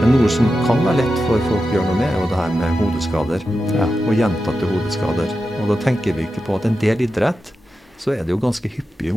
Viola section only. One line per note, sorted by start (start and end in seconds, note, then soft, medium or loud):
0.00 0.38 D#3 soft
0.00 1.34 B4 soft
0.41 1.38 C#4 soft
1.38 2.37 B3 soft
1.38 1.88 G#4 soft
1.88 2.39 F#4 soft
2.38 3.18 B3 soft
2.38 3.19 E4 soft
3.46 6.79 B3 soft
3.46 6.79 B4 soft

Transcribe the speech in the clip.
Men noe som kan være lett for folk å gjøre noe med, er jo det her med hodeskader. Ja. Og gjentatte hodeskader. Og da tenker vi ikke på at en del idrett så er det jo ganske hyppige